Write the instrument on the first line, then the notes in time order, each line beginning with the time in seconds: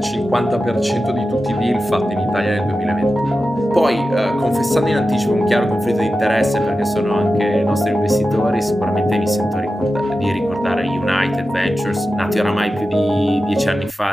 felt piano
Already playing: C#2 G#2 C#5 F5 G#5
0.00 G#3 G#5
0.17 F#3 G#4
0.32 G#5
0.37 G#3
0.46 F5
0.57 G#2 G#5
0.75 G#3 C#5
0.90 G#5
0.95 G#2
1.04 F5
1.14 G#3 G#5
1.32 C#2 C5
1.46 G#2 G#5
1.57 F#5
1.68 G#3
1.74 G#5
1.89 F#3 G#4
2.02 G#3 G#5
2.17 F#5
2.25 G#2 G#5
2.45 G#3 C5
2.59 G#5
2.65 G#2
2.73 F#5
2.84 G#3
2.89 G#5
3.02 C#2 C5
3.16 A#5
3.22 C#3
3.31 F5
3.40 A#3 A#5
3.57 G#3 A#4
3.71 A#3 A#5
3.84 F5
3.93 C#3
3.98 A#5
4.11 A#3 C5
4.26 A#5
4.32 C#3
4.42 F5
4.50 A#3
4.55 A#5
4.70 C#2 A#4
4.83 G#5
4.88 G#2
4.98 F#5
5.08 G#3
5.12 G#5
5.26 F#3 G#4
5.41 G#3 G#5
5.55 F#5
5.64 G#2
5.71 G#5
5.85 G#3 A#4
5.99 G#5
6.04 G#2
6.13 F#5
6.22 G#3
6.27 G#5
6.40 C#2 C#5
6.54 G#5
6.59 G#2
6.69 F5
6.78 G#3 G#5
6.95 F#3 G#4
7.11 G#5
7.16 G#3
7.25 F5
7.34 G#2
7.40 G#5
7.54 G#3 C#5
7.67 G#5
7.71 G#2
7.81 F5
7.90 G#3
7.95 G#5
8.10 C#2 C5
8.24 G#5
8.31 G#2
8.39 F#5
8.50 G#3 G#5
8.68 F#3 G#4
8.82 G#5
8.86 G#3
8.95 F#5
9.05 G#2
9.12 G#5
9.26 G#3 C5
9.40 G#2 G#5
9.53 F#5
9.63 G#3
9.67 G#5
9.80 C#2 C5
9.95 A#5
10.01 C#3
10.10 F5
10.20 A#3
10.24 A#5
10.38 G#3 A#4
10.54 A#5
10.61 A#3
10.71 F5
10.81 C#3
10.88 A#5
11.01 A#3 C5
11.17 C#3 A#5
11.32 F5
11.45 A#3
11.49 A#5
11.63 C#2 A#4
11.79 G#5
11.85 G#2
11.97 F#5
12.07 G#3
12.12 G#5
12.28 F#3 G#4
12.45 G#5
12.50 G#3
12.61 F#5
12.73 G#2
12.77 G#5
12.92 G#3 A#4 D#5
13.09 G#5
13.16 G#2
13.28 F#5
13.37 G#3
13.43 G#5
13.56 C#2 C#5
13.86 G#2